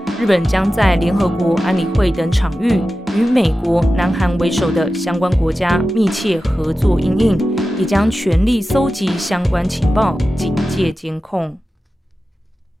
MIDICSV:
0, 0, Header, 1, 6, 480
1, 0, Start_track
1, 0, Tempo, 750000
1, 1488, Time_signature, 4, 2, 24, 8
1, 6988, End_track
2, 0, Start_track
2, 0, Title_t, "Ambient pad"
2, 0, Program_c, 0, 92
2, 0, Note_on_c, 0, 64, 82
2, 0, Note_on_c, 0, 69, 77
2, 0, Note_on_c, 0, 78, 75
2, 0, Note_on_c, 0, 85, 93
2, 3381, Note_off_c, 0, 85, 0
2, 3382, Note_off_c, 0, 69, 0
2, 3382, Note_off_c, 0, 78, 0
2, 3385, Note_off_c, 0, 64, 0
2, 6988, End_track
3, 0, Start_track
3, 0, Title_t, "FM electric piano"
3, 0, Program_c, 1, 5
3, 523, Note_on_c, 1, 54, 96
3, 527, Note_on_c, 1, 59, 88
3, 530, Note_on_c, 1, 61, 89
3, 533, Note_on_c, 1, 64, 105
3, 860, Note_off_c, 1, 54, 0
3, 863, Note_off_c, 1, 59, 0
3, 864, Note_off_c, 1, 61, 0
3, 866, Note_off_c, 1, 64, 0
3, 883, Note_on_c, 1, 54, 90
3, 890, Note_on_c, 1, 59, 82
3, 897, Note_on_c, 1, 61, 80
3, 904, Note_on_c, 1, 64, 99
3, 1696, Note_off_c, 1, 54, 0
3, 1699, Note_off_c, 1, 59, 0
3, 1703, Note_off_c, 1, 61, 0
3, 1706, Note_off_c, 1, 64, 0
3, 1724, Note_on_c, 1, 54, 91
3, 1727, Note_on_c, 1, 59, 83
3, 1730, Note_on_c, 1, 61, 80
3, 1733, Note_on_c, 1, 64, 100
3, 1844, Note_off_c, 1, 54, 0
3, 1846, Note_off_c, 1, 59, 0
3, 1847, Note_off_c, 1, 61, 0
3, 1849, Note_off_c, 1, 64, 0
3, 2439, Note_on_c, 1, 54, 94
3, 2443, Note_on_c, 1, 59, 86
3, 2445, Note_on_c, 1, 61, 87
3, 2449, Note_on_c, 1, 64, 106
3, 2778, Note_off_c, 1, 54, 0
3, 2781, Note_off_c, 1, 59, 0
3, 2782, Note_off_c, 1, 61, 0
3, 2784, Note_off_c, 1, 64, 0
3, 2803, Note_on_c, 1, 54, 88
3, 2809, Note_on_c, 1, 59, 82
3, 2815, Note_on_c, 1, 61, 81
3, 2823, Note_on_c, 1, 64, 99
3, 3389, Note_off_c, 1, 54, 0
3, 3392, Note_off_c, 1, 59, 0
3, 3395, Note_off_c, 1, 61, 0
3, 3399, Note_off_c, 1, 64, 0
3, 3644, Note_on_c, 1, 56, 88
3, 3649, Note_on_c, 1, 59, 79
3, 3651, Note_on_c, 1, 62, 82
3, 3654, Note_on_c, 1, 66, 98
3, 3764, Note_off_c, 1, 56, 0
3, 3767, Note_off_c, 1, 59, 0
3, 3767, Note_off_c, 1, 62, 0
3, 3769, Note_off_c, 1, 66, 0
3, 4364, Note_on_c, 1, 56, 94
3, 4367, Note_on_c, 1, 59, 86
3, 4371, Note_on_c, 1, 62, 84
3, 4372, Note_on_c, 1, 66, 103
3, 4701, Note_off_c, 1, 56, 0
3, 4702, Note_off_c, 1, 59, 0
3, 4705, Note_off_c, 1, 62, 0
3, 4705, Note_off_c, 1, 66, 0
3, 4724, Note_on_c, 1, 56, 89
3, 4730, Note_on_c, 1, 59, 82
3, 4737, Note_on_c, 1, 62, 83
3, 4742, Note_on_c, 1, 66, 99
3, 5536, Note_off_c, 1, 56, 0
3, 5539, Note_off_c, 1, 59, 0
3, 5542, Note_off_c, 1, 62, 0
3, 5545, Note_off_c, 1, 66, 0
3, 5563, Note_on_c, 1, 56, 90
3, 5567, Note_on_c, 1, 59, 82
3, 5571, Note_on_c, 1, 62, 82
3, 5573, Note_on_c, 1, 66, 99
3, 5684, Note_off_c, 1, 56, 0
3, 5686, Note_off_c, 1, 59, 0
3, 5688, Note_off_c, 1, 62, 0
3, 5689, Note_off_c, 1, 66, 0
3, 6287, Note_on_c, 1, 56, 97
3, 6290, Note_on_c, 1, 59, 86
3, 6293, Note_on_c, 1, 62, 87
3, 6295, Note_on_c, 1, 66, 106
3, 6622, Note_off_c, 1, 56, 0
3, 6624, Note_off_c, 1, 59, 0
3, 6626, Note_off_c, 1, 62, 0
3, 6627, Note_off_c, 1, 66, 0
3, 6651, Note_on_c, 1, 56, 90
3, 6653, Note_on_c, 1, 59, 81
3, 6656, Note_on_c, 1, 62, 80
3, 6661, Note_on_c, 1, 66, 100
3, 6988, Note_off_c, 1, 56, 0
3, 6988, Note_off_c, 1, 59, 0
3, 6988, Note_off_c, 1, 62, 0
3, 6988, Note_off_c, 1, 66, 0
3, 6988, End_track
4, 0, Start_track
4, 0, Title_t, "Slap bass"
4, 0, Program_c, 2, 36
4, 288, Note_on_c, 2, 33, 86
4, 716, Note_off_c, 2, 33, 0
4, 767, Note_on_c, 2, 33, 95
4, 857, Note_off_c, 2, 33, 0
4, 1248, Note_on_c, 2, 30, 92
4, 1338, Note_off_c, 2, 30, 0
4, 1726, Note_on_c, 2, 33, 101
4, 1817, Note_off_c, 2, 33, 0
4, 2207, Note_on_c, 2, 33, 86
4, 2636, Note_off_c, 2, 33, 0
4, 2926, Note_on_c, 2, 37, 100
4, 3017, Note_off_c, 2, 37, 0
4, 3407, Note_on_c, 2, 28, 99
4, 3583, Note_off_c, 2, 28, 0
4, 3647, Note_on_c, 2, 28, 102
4, 3737, Note_off_c, 2, 28, 0
4, 4127, Note_on_c, 2, 28, 85
4, 4556, Note_off_c, 2, 28, 0
4, 4609, Note_on_c, 2, 28, 95
4, 4698, Note_off_c, 2, 28, 0
4, 5088, Note_on_c, 2, 38, 96
4, 5178, Note_off_c, 2, 38, 0
4, 5567, Note_on_c, 2, 28, 102
4, 5658, Note_off_c, 2, 28, 0
4, 6046, Note_on_c, 2, 28, 89
4, 6475, Note_off_c, 2, 28, 0
4, 6527, Note_on_c, 2, 28, 86
4, 6956, Note_off_c, 2, 28, 0
4, 6988, End_track
5, 0, Start_track
5, 0, Title_t, "Muted slap bass strokes"
5, 2812, Note_on_c, 9, 29, 44
5, 2876, Note_off_c, 9, 29, 0
5, 6988, End_track
6, 0, Start_track
6, 0, Title_t, "Drums"
6, 46, Note_on_c, 9, 38, 109
6, 46, Note_on_c, 9, 42, 61
6, 110, Note_off_c, 9, 38, 0
6, 110, Note_off_c, 9, 42, 0
6, 174, Note_on_c, 9, 42, 38
6, 238, Note_off_c, 9, 42, 0
6, 287, Note_on_c, 9, 36, 56
6, 287, Note_on_c, 9, 42, 90
6, 351, Note_off_c, 9, 36, 0
6, 351, Note_off_c, 9, 42, 0
6, 414, Note_on_c, 9, 42, 39
6, 478, Note_off_c, 9, 42, 0
6, 527, Note_on_c, 9, 42, 63
6, 528, Note_on_c, 9, 36, 107
6, 591, Note_off_c, 9, 42, 0
6, 592, Note_off_c, 9, 36, 0
6, 653, Note_on_c, 9, 42, 37
6, 717, Note_off_c, 9, 42, 0
6, 769, Note_on_c, 9, 42, 90
6, 833, Note_off_c, 9, 42, 0
6, 894, Note_on_c, 9, 42, 38
6, 958, Note_off_c, 9, 42, 0
6, 1007, Note_on_c, 9, 38, 112
6, 1007, Note_on_c, 9, 42, 63
6, 1071, Note_off_c, 9, 38, 0
6, 1071, Note_off_c, 9, 42, 0
6, 1132, Note_on_c, 9, 42, 39
6, 1196, Note_off_c, 9, 42, 0
6, 1248, Note_on_c, 9, 36, 98
6, 1248, Note_on_c, 9, 42, 89
6, 1312, Note_off_c, 9, 36, 0
6, 1312, Note_off_c, 9, 42, 0
6, 1373, Note_on_c, 9, 42, 36
6, 1437, Note_off_c, 9, 42, 0
6, 1488, Note_on_c, 9, 36, 116
6, 1488, Note_on_c, 9, 42, 67
6, 1552, Note_off_c, 9, 36, 0
6, 1552, Note_off_c, 9, 42, 0
6, 1615, Note_on_c, 9, 42, 38
6, 1679, Note_off_c, 9, 42, 0
6, 1726, Note_on_c, 9, 42, 90
6, 1790, Note_off_c, 9, 42, 0
6, 1851, Note_on_c, 9, 42, 41
6, 1915, Note_off_c, 9, 42, 0
6, 1967, Note_on_c, 9, 38, 109
6, 1967, Note_on_c, 9, 42, 65
6, 2031, Note_off_c, 9, 38, 0
6, 2031, Note_off_c, 9, 42, 0
6, 2093, Note_on_c, 9, 42, 39
6, 2157, Note_off_c, 9, 42, 0
6, 2207, Note_on_c, 9, 42, 92
6, 2208, Note_on_c, 9, 36, 59
6, 2271, Note_off_c, 9, 42, 0
6, 2272, Note_off_c, 9, 36, 0
6, 2334, Note_on_c, 9, 42, 40
6, 2398, Note_off_c, 9, 42, 0
6, 2447, Note_on_c, 9, 36, 108
6, 2448, Note_on_c, 9, 42, 67
6, 2511, Note_off_c, 9, 36, 0
6, 2512, Note_off_c, 9, 42, 0
6, 2573, Note_on_c, 9, 38, 36
6, 2573, Note_on_c, 9, 42, 39
6, 2637, Note_off_c, 9, 38, 0
6, 2637, Note_off_c, 9, 42, 0
6, 2687, Note_on_c, 9, 36, 58
6, 2688, Note_on_c, 9, 42, 95
6, 2751, Note_off_c, 9, 36, 0
6, 2752, Note_off_c, 9, 42, 0
6, 2814, Note_on_c, 9, 42, 39
6, 2878, Note_off_c, 9, 42, 0
6, 2929, Note_on_c, 9, 38, 111
6, 2929, Note_on_c, 9, 42, 67
6, 2993, Note_off_c, 9, 38, 0
6, 2993, Note_off_c, 9, 42, 0
6, 3053, Note_on_c, 9, 42, 39
6, 3117, Note_off_c, 9, 42, 0
6, 3167, Note_on_c, 9, 42, 95
6, 3231, Note_off_c, 9, 42, 0
6, 3292, Note_on_c, 9, 42, 39
6, 3356, Note_off_c, 9, 42, 0
6, 3406, Note_on_c, 9, 42, 71
6, 3407, Note_on_c, 9, 36, 118
6, 3470, Note_off_c, 9, 42, 0
6, 3471, Note_off_c, 9, 36, 0
6, 3532, Note_on_c, 9, 42, 41
6, 3596, Note_off_c, 9, 42, 0
6, 3646, Note_on_c, 9, 42, 98
6, 3710, Note_off_c, 9, 42, 0
6, 3772, Note_on_c, 9, 42, 41
6, 3836, Note_off_c, 9, 42, 0
6, 3886, Note_on_c, 9, 38, 116
6, 3886, Note_on_c, 9, 42, 70
6, 3950, Note_off_c, 9, 38, 0
6, 3950, Note_off_c, 9, 42, 0
6, 4011, Note_on_c, 9, 42, 41
6, 4075, Note_off_c, 9, 42, 0
6, 4126, Note_on_c, 9, 36, 61
6, 4126, Note_on_c, 9, 42, 97
6, 4190, Note_off_c, 9, 36, 0
6, 4190, Note_off_c, 9, 42, 0
6, 4252, Note_on_c, 9, 42, 42
6, 4316, Note_off_c, 9, 42, 0
6, 4366, Note_on_c, 9, 36, 117
6, 4367, Note_on_c, 9, 42, 67
6, 4430, Note_off_c, 9, 36, 0
6, 4431, Note_off_c, 9, 42, 0
6, 4494, Note_on_c, 9, 42, 42
6, 4558, Note_off_c, 9, 42, 0
6, 4608, Note_on_c, 9, 42, 100
6, 4672, Note_off_c, 9, 42, 0
6, 4734, Note_on_c, 9, 42, 41
6, 4798, Note_off_c, 9, 42, 0
6, 4850, Note_on_c, 9, 38, 119
6, 4850, Note_on_c, 9, 42, 70
6, 4914, Note_off_c, 9, 38, 0
6, 4914, Note_off_c, 9, 42, 0
6, 4974, Note_on_c, 9, 42, 41
6, 5038, Note_off_c, 9, 42, 0
6, 5089, Note_on_c, 9, 42, 98
6, 5153, Note_off_c, 9, 42, 0
6, 5214, Note_on_c, 9, 42, 39
6, 5278, Note_off_c, 9, 42, 0
6, 5326, Note_on_c, 9, 36, 127
6, 5327, Note_on_c, 9, 42, 71
6, 5390, Note_off_c, 9, 36, 0
6, 5391, Note_off_c, 9, 42, 0
6, 5454, Note_on_c, 9, 42, 40
6, 5518, Note_off_c, 9, 42, 0
6, 5568, Note_on_c, 9, 42, 99
6, 5632, Note_off_c, 9, 42, 0
6, 5693, Note_on_c, 9, 42, 42
6, 5757, Note_off_c, 9, 42, 0
6, 5807, Note_on_c, 9, 38, 121
6, 5807, Note_on_c, 9, 42, 69
6, 5871, Note_off_c, 9, 38, 0
6, 5871, Note_off_c, 9, 42, 0
6, 5932, Note_on_c, 9, 42, 42
6, 5996, Note_off_c, 9, 42, 0
6, 6047, Note_on_c, 9, 36, 63
6, 6047, Note_on_c, 9, 42, 98
6, 6111, Note_off_c, 9, 36, 0
6, 6111, Note_off_c, 9, 42, 0
6, 6173, Note_on_c, 9, 42, 43
6, 6237, Note_off_c, 9, 42, 0
6, 6287, Note_on_c, 9, 36, 119
6, 6288, Note_on_c, 9, 42, 70
6, 6351, Note_off_c, 9, 36, 0
6, 6352, Note_off_c, 9, 42, 0
6, 6412, Note_on_c, 9, 42, 42
6, 6476, Note_off_c, 9, 42, 0
6, 6526, Note_on_c, 9, 42, 100
6, 6527, Note_on_c, 9, 36, 64
6, 6590, Note_off_c, 9, 42, 0
6, 6591, Note_off_c, 9, 36, 0
6, 6652, Note_on_c, 9, 42, 41
6, 6716, Note_off_c, 9, 42, 0
6, 6767, Note_on_c, 9, 38, 124
6, 6767, Note_on_c, 9, 42, 70
6, 6831, Note_off_c, 9, 38, 0
6, 6831, Note_off_c, 9, 42, 0
6, 6890, Note_on_c, 9, 42, 42
6, 6954, Note_off_c, 9, 42, 0
6, 6988, End_track
0, 0, End_of_file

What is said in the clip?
日本将在联合国安理会等场域与美国、南韩为首的相关国家密切合作应应，也将全力搜集相关情报，警戒监控。”